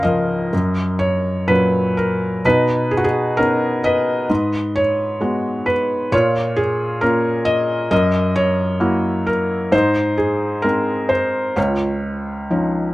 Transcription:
Already playing: C#2 G#2 C#3 G#4 A#4 C#5 F5
0.03 F3 A#4 D#5
0.53 F#2
0.99 C#5
1.48 A#2 F#3 C#4 B4
1.97 A#4
2.45 B2 D#4 B4
2.91 G#4
2.97 F#4
3.04 G#4
3.37 B3 C#4 D#4 A#4
3.84 B4 D#5
4.30 G#2
4.76 C#5
5.21 G#3 B3 F#4
5.66 B4
6.12 A#2 F4 C#5
6.56 G#4
7.01 A#3 C#4 F4 A#4
7.45 D#5
7.91 F#2 A#4 D#5
8.36 C#5
8.80 A#3 E4 F#4
9.27 A#4
9.72 G#2 D#4 C5
10.18 G#4
10.62 G#3 C4 D#4 A#4
11.09 C5
11.56 C#2 F4 C#5
12.50 F3 C#4 D#4

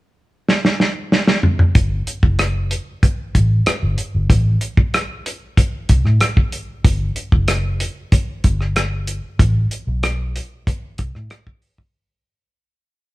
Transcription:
0.49 snare
0.65 snare
0.80 snare
1.12 snare
1.27 snare
1.43 mid tom
1.59 mid tom
1.75 G1, kick, closed hi-hat
2.07 closed hi-hat
2.23 F#1, kick
2.39 cross-stick, closed hi-hat
2.71 closed hi-hat
3.03 kick, closed hi-hat
3.35 A1, kick, closed hi-hat
3.66 muted fingered electric bass stroke, cross-stick, closed hi-hat
3.83 G1
3.98 closed hi-hat
4.15 G1
4.30 A1, kick, closed hi-hat
4.61 closed hi-hat
4.77 kick
4.94 cross-stick, closed hi-hat
5.26 closed hi-hat
5.57 kick, closed hi-hat
5.89 C2, kick, cross-stick, closed hi-hat
6.05 A2, cross-stick
6.20 cross-stick, closed hi-hat
6.37 kick
6.52 closed hi-hat
6.85 G1, kick, closed hi-hat
7.16 closed hi-hat
7.32 F#1, kick
7.48 cross-stick, closed hi-hat
7.80 closed hi-hat
8.12 kick, closed hi-hat
8.44 G1, kick, closed hi-hat
8.61 cross-stick
8.76 cross-stick, closed hi-hat
9.07 closed hi-hat
9.39 A1, kick, closed hi-hat
9.71 closed hi-hat
9.87 B1
10.03 cross-stick, closed hi-hat
10.36 closed hi-hat
10.67 kick, closed hi-hat
10.98 C2, kick, cross-stick, closed hi-hat
11.15 A2, cross-stick
11.30 cross-stick, closed hi-hat
11.47 kick
11.62 open hi-hat
11.78 kick

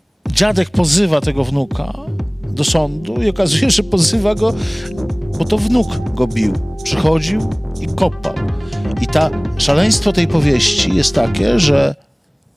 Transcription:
0.26 G#3 F4 G4, kick
0.50 mid tom
0.74 kick
1.19 C5, kick
1.35 mid tom
1.71 kick
2.07 mid tom
2.19 kick
2.43 mid tom
2.68 kick
3.16 kick
3.52 mid tom
3.64 kick
4.01 mid tom
4.13 F1, kick, shaker
4.31 G5
4.37 mid tom, shaker
4.49 F1, shaker
4.61 kick, shaker
4.85 shaker
4.98 C2, shaker
5.10 kick, shaker
5.22 mid tom
5.34 F1, shaker
5.46 shaker
5.58 kick, shaker
5.70 F1
5.82 shaker
5.94 mid tom, shaker
6.06 F1, kick, shaker
6.31 mid tom, shaker
6.43 F1, shaker
6.55 kick, shaker
6.79 shaker
6.91 C2, shaker
7.03 kick, shaker
7.27 F1, shaker
7.39 mid tom, shaker
7.52 kick, shaker
7.64 F1
7.75 shaker
7.88 mid tom, shaker
8.00 F1 G#3 F4 G4, kick, mid tom
8.12 G4
8.24 G4, open hi-hat
8.36 F1 F4, mid tom
8.48 G#4, kick
8.60 F4
8.72 F4, mid tom, open hi-hat
8.85 C2 G4
8.97 G4, kick
9.09 F4, mid tom
9.21 F1 G#4, open hi-hat
9.33 F4
9.45 F4, kick, mid tom
9.57 F1 G4
9.69 G4, open hi-hat
9.81 F4, mid tom
9.93 F1 G#4, kick
10.06 F4
10.18 F4, mid tom, open hi-hat
10.30 F1 G4
10.42 G4, kick
10.54 F4, mid tom
10.66 G#4, open hi-hat
10.78 C2 F4
10.90 F4, kick, mid tom
11.02 G4
11.14 F1 G4, open hi-hat
11.26 F4, mid tom
11.39 G#4, kick
11.51 F1 F4
11.63 F4, mid tom, open hi-hat
11.75 G4

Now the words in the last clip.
dziadek pozywa tego wnuka do sądu i okazuje się, że pozywa go, bo to wnuk go bił. Przychodził i kopał. I ta szaleństwo tej powieści jest takie, że